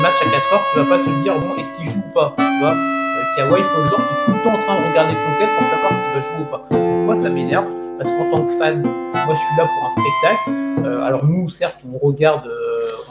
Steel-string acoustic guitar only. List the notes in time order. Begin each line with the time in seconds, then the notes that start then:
Already playing: E3 C#4 E4
0.25 A2 E4
0.76 C#4
1.06 E3
1.57 E4
1.87 A2
2.38 C#4
2.68 E3
3.49 D3 D4
3.98 C4
4.28 F#3
4.79 D4
5.09 A2
5.60 C4
5.90 F#3
6.71 D3 F3 C4 F4 A4
7.22 C4
7.51 F3
8.04 F4
8.34 A2
8.84 C4
9.14 F3
9.97 A2 E4
10.47 C#4
10.77 E3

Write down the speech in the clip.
match à 4 heures, tu vas pas te dire, bon, est-ce qu'il joue ou pas Tu vois? Euh, Kawhi, Paul George, tu es tout le temps en train de regarder ton tel pour savoir s'il va jouer ou pas. Donc moi, ça m'énerve parce qu'en tant que fan, moi, je suis là pour un spectacle. Euh, alors nous, certes, on regarde, euh,